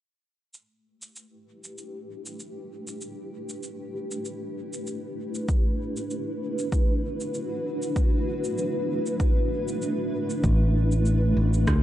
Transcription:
0.54 ambient pad A3, cabasa
0.73 ambient pad G4
0.84 ambient pad E4 B4
1.02 cabasa
1.08 ambient pad D4
1.16 cabasa
1.64 cabasa
1.78 cabasa
2.26 cabasa
2.40 cabasa
2.87 cabasa
3.01 cabasa
3.49 cabasa
3.63 cabasa
4.11 cabasa
4.25 cabasa
4.73 cabasa
4.87 cabasa
5.35 cabasa
5.49 kick, cabasa
5.97 cabasa
6.11 cabasa
6.50 ambient pad F#4
6.59 cabasa
6.72 kick, cabasa
7.21 cabasa
7.34 cabasa
7.82 cabasa
7.96 kick, cabasa
8.44 cabasa
8.58 cabasa
9.06 cabasa
9.20 kick, cabasa
9.68 cabasa
9.82 cabasa
10.30 cabasa
10.44 fingered electric bass A1, kick, cabasa
10.92 ambient pad G4, cabasa
11.06 cabasa
11.37 fingered electric bass A1
11.54 cabasa
11.67 fingered electric bass D2, kick, cross-stick, cabasa

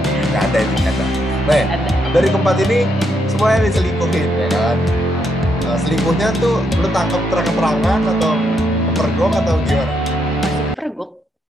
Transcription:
Already playing: overdriven electric guitar C3 G3 C4 E4 G4, string machine G4 C5 E5 A5
0.04 picked electric bass D2, distorted electric guitar C3 G3 C4, overdriven electric guitar C3 E3 G3 E4 G4, clean electric guitar C5, snare, open hi-hat
0.23 overdriven electric guitar G3 E4 G4, distorted electric guitar G3 C4, snare
0.41 picked electric bass C2, distorted electric guitar C3 G3 C4, overdriven electric guitar C3 G3 C4 E4 G4, snare, open hi-hat
0.59 overdriven electric guitar G3 E4 G4, distorted electric guitar G3 C4, snare
0.77 picked electric bass C2, distorted electric guitar C3 G3 C4, overdriven electric guitar C3 D#3 G3 C4, clean electric guitar G5, kick, closed hi-hat, crash
0.81 overdriven electric guitar G4
1.15 distorted electric guitar G3 C4, closed hi-hat
1.52 distorted electric guitar C3 G3 C4, clean electric guitar F#5, snare, closed hi-hat
1.89 overdriven electric guitar C3 D#3 G3 C4 G4, distorted electric guitar G3 C4, kick, closed hi-hat
2.05 clean electric guitar G5
2.26 picked electric bass G2, distorted electric guitar C3 G3 C4, clean electric guitar D#5, closed hi-hat
2.62 picked electric bass G2, distorted electric guitar C4, clean electric guitar D5, closed hi-hat
2.67 distorted electric guitar G3
2.99 distorted electric guitar C3, clean electric guitar C5, snare, closed hi-hat
3.03 distorted electric guitar G3 C4
3.39 distorted electric guitar G3 C4, closed hi-hat
3.57 kick
3.74 overdriven electric guitar F2 C3 F3 A3 C4 F4, distorted electric guitar F2 C3 F3, picked electric bass F2, clean electric guitar A4, kick, closed hi-hat
4.12 distorted electric guitar C3 F3, closed hi-hat
4.49 distorted electric guitar F2 C3 F3, snare, closed hi-hat
4.87 distorted electric guitar C3 F3, overdriven electric guitar F3 A3 C4 F4, kick, closed hi-hat
5.23 picked electric bass C2, distorted electric guitar F2 C3 F3, closed hi-hat
5.43 kick
5.60 picked electric bass C2, distorted electric guitar C3 F3, closed hi-hat
5.98 distorted electric guitar F2 C3 F3, snare, closed hi-hat
6.35 distorted electric guitar C3 F3, closed hi-hat
6.72 picked electric bass A1, overdriven electric guitar A2 E3 A3 C#4 E4, distorted electric guitar A2 E3 A3, clean electric guitar C#5, kick, closed hi-hat
7.10 distorted electric guitar E3 A3, closed hi-hat
7.46 distorted electric guitar A2 E3, clean electric guitar A4, snare, closed hi-hat
7.50 distorted electric guitar A3
7.84 overdriven electric guitar A2 E3 A3 C#4 E4, distorted electric guitar E3 A3, kick, closed hi-hat
8.03 snare
8.20 picked electric bass E2, distorted electric guitar A2 E3 A3, clean electric guitar C#5, closed hi-hat
8.57 picked electric bass E2, distorted electric guitar E3 A3, closed hi-hat
8.94 distorted electric guitar A2 E3 A3, snare, closed hi-hat
9.31 distorted electric guitar E3 A3, clean electric guitar E5, closed hi-hat
9.50 kick
9.68 picked electric bass D2, overdriven electric guitar D3 A3 C4 F#4, distorted electric guitar D3 A3 D4, clean electric guitar F#5, kick, closed hi-hat
10.04 distorted electric guitar A3 D4, closed hi-hat
10.42 distorted electric guitar D3 A3 D4, snare, closed hi-hat

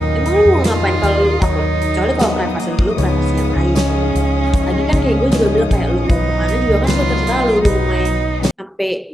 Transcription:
Already playing: fingered electric bass D#2, grand piano A#2 F#3 D#4 A#4, steel-string acoustic guitar D#3 F#3 D#4 F#4 A#4, cello D#4, string section A#4 D#5 D#6
0.25 steel-string acoustic guitar D#4 F#4 A#4, closed hi-hat
0.45 fingered electric bass F2
0.64 steel-string acoustic guitar D#3 D#4 A#4, grand piano D#3 D#4 F4, cello F4, snare, closed hi-hat, tambourine
1.03 fingered electric bass D#2, closed hi-hat
1.41 fingered electric bass D#2, grand piano F#3 D#4 C#5, steel-string acoustic guitar F#3 D#4 F#4 A#4, cello D#4, kick, closed hi-hat
1.82 steel-string acoustic guitar D#4 F#4 A#4, closed hi-hat
2.19 steel-string acoustic guitar D#3 F#3 D#4 F#4 A#4, grand piano F#3 D#4 F#4, cello B3, snare, closed hi-hat, tambourine
2.58 cello A#3, steel-string acoustic guitar F#4 A#4, closed hi-hat
2.62 steel-string acoustic guitar D#4
2.79 kick
2.97 fingered electric bass C#2, grand piano G#2 F3 D#4 C#5, steel-string acoustic guitar C#3 G#3 D#4 F4 G#4, cello B3, string section C#5 F5 G#5, closed hi-hat
3.37 steel-string acoustic guitar D#4 F4 G#4, closed hi-hat
3.54 fingered electric bass C#2, cello C#4
3.75 steel-string acoustic guitar C#3 G#3 D#4 F4 G#4, grand piano F3 D#4 C#5, snare, closed hi-hat, tambourine
4.15 fingered electric bass C#2, closed hi-hat
4.53 grand piano F3 D#4 C#5, steel-string acoustic guitar G#3 D#4 F4 G#4, kick, closed hi-hat
4.92 fingered electric bass C#2, steel-string acoustic guitar D#4 F4 G#4, kick, closed hi-hat
5.30 steel-string acoustic guitar C#3 G#3 D#4 F4 G#4, grand piano F3 D#4 C#5, snare, closed hi-hat, tambourine
5.68 fingered electric bass A#1, cello C#4, steel-string acoustic guitar F4 G#4, kick, closed hi-hat
5.73 steel-string acoustic guitar D#4
6.07 fingered electric bass B1, steel-string acoustic guitar B2 D#3 F#3 B3, grand piano F#3 D#4 B4, cello D#4, string section D#5, kick, closed hi-hat
6.11 steel-string acoustic guitar D#4 B4
6.48 steel-string acoustic guitar F#3 B3 D#4 B4, closed hi-hat
6.68 fingered electric bass C#2
6.86 steel-string acoustic guitar B2 D#3 F#3 B3 D#4 B4, grand piano F#3 D#4 B4, cello F4, snare, closed hi-hat, tambourine
7.27 fingered electric bass B1, closed hi-hat
7.64 fingered electric bass B1, steel-string acoustic guitar F#3 B3 D#4 B4, grand piano F#3 D#4 B4, cello D#4, kick, closed hi-hat
8.03 steel-string acoustic guitar F#3 B3 D#4 B4, closed hi-hat
8.41 steel-string acoustic guitar B2 D#3 F#3 B3 D#4 B4, grand piano F#3 D#4 C#5, cello B3, snare, closed hi-hat, tambourine

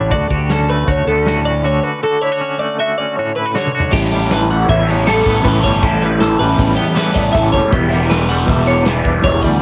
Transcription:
Already playing: fingered electric bass A1, clean electric guitar A2 G3 D4 E4 C#5
0.10 fingered electric bass D2, clean electric guitar D3 F#4 D5, kick, closed hi-hat
0.30 fingered electric bass D2, clean electric guitar F#4 G4, kick, closed hi-hat
0.49 clean electric guitar C#4 A4, snare, closed hi-hat
0.69 clean electric guitar A3 B4, closed hi-hat
0.88 fingered electric bass D2, clean electric guitar F#4 C#5, kick, closed hi-hat
1.07 fingered electric bass D2, clean electric guitar B3 A4, closed hi-hat
1.18 clean electric guitar C#4
1.26 clean electric guitar A2 F#4, snare, closed hi-hat
1.45 clean electric guitar F#4 D5, closed hi-hat
1.64 clean electric guitar D3 F#4 C#5, closed hi-hat
1.83 clean electric guitar F#4 B4, closed hi-hat
2.03 clean electric guitar D3 F#4 A4
2.21 clean electric guitar E4 C#5
2.32 clean electric guitar F#4
2.41 clean electric guitar C#4
2.58 clean electric guitar A3 D5
2.79 clean electric guitar F#4 E5
2.98 clean electric guitar C#4 D5
3.16 clean electric guitar A2 F#4 C#5
3.36 clean electric guitar E4 B4
3.46 clean electric guitar F#4
3.54 clean electric guitar D3 F#4 C#5, snare
3.67 mid tom
3.75 clean electric guitar F#4
3.80 floor tom
3.92 fingered electric bass A1, overdriven electric guitar A2 E3 G3 C#4 E4 A4, clean electric guitar A2 G4, kick, crash
4.12 clean electric guitar G3, overdriven electric guitar G3 C#4 E4 A4, closed hi-hat
4.30 overdriven electric guitar A2 E3 G3 C#4, clean electric guitar E3 B4, snare, closed hi-hat
4.34 overdriven electric guitar E4 A4
4.49 clean electric guitar G3 F#5, overdriven electric guitar G3 C#4 E4 A4, snare, closed hi-hat
4.68 fingered electric bass A1, clean electric guitar E2 E5, kick, closed hi-hat
4.87 clean electric guitar B3 C#5, snare, closed hi-hat
5.07 clean electric guitar E3 A4, overdriven electric guitar G3 C#4 E4 A4, snare, closed hi-hat
5.26 fingered electric bass A1, overdriven electric guitar G3 C#4 E4 A4, clean electric guitar B3, kick, closed hi-hat
5.44 fingered electric bass A1, clean electric guitar A2 B4, overdriven electric guitar A2 E3 G3 C#4 E4 A4, kick, snare, closed hi-hat
5.63 fingered electric bass G1, clean electric guitar G3 C#5, overdriven electric guitar G3 C#4 E4 A4, kick, closed hi-hat
5.82 fingered electric bass A1, overdriven electric guitar A2 E3 G3 C#4 E4 A4, clean electric guitar A2 A4, kick, closed hi-hat
6.01 clean electric guitar G3 B4, overdriven electric guitar G3 C#4 E4 A4, snare, closed hi-hat
6.20 overdriven electric guitar A2 E3 G3 C#4 E4 A4, clean electric guitar E3 A4, snare, closed hi-hat
6.39 fingered electric bass A1, clean electric guitar G3 B4, overdriven electric guitar G3 C#4 E4 A4, closed hi-hat
6.57 fingered electric bass A1, clean electric guitar E2, kick, snare, closed hi-hat
6.76 clean electric guitar B3 G4, closed hi-hat
6.95 clean electric guitar E3 B4, overdriven electric guitar G3 C#4 E4, snare, closed hi-hat
6.99 overdriven electric guitar A4
7.14 fingered electric bass A1, overdriven electric guitar G3 C#4 E4 A4, clean electric guitar B3 D5, kick, snare, closed hi-hat
7.33 fingered electric bass A1, overdriven electric guitar A2 E3 G3 C#4 E4 A4, clean electric guitar A2 E5, kick, snare, closed hi-hat
7.52 fingered electric bass F#1, clean electric guitar G3 C#5, overdriven electric guitar G3 C#4 E4 A4, kick, snare, closed hi-hat
7.71 fingered electric bass E1, clean electric guitar E2 G4, overdriven electric guitar E3 G3 B3 E4, kick, closed hi-hat
7.90 overdriven electric guitar G3 B3 E4, clean electric guitar G3, snare, closed hi-hat
8.09 overdriven electric guitar E3 G3 B3 E4, clean electric guitar E3 B4, snare, closed hi-hat
8.29 clean electric guitar G3 F#5, overdriven electric guitar G3 B3 E4, snare, closed hi-hat
8.46 fingered electric bass E1, clean electric guitar B2 E5, kick, snare, closed hi-hat
8.67 clean electric guitar D4 C#5, closed hi-hat
8.84 clean electric guitar E3 B4, overdriven electric guitar E3 G3 B3, snare, closed hi-hat
8.88 overdriven electric guitar E4
9.04 fingered electric bass E1, overdriven electric guitar G3 B3 E4, clean electric guitar D4, kick, closed hi-hat
9.23 fingered electric bass E1, clean electric guitar E2 C#5, overdriven electric guitar E3 G3 B3 E4, kick, closed hi-hat
9.42 fingered electric bass D2, clean electric guitar G3 D5, overdriven electric guitar G3 B3 E4, kick, snare, closed hi-hat

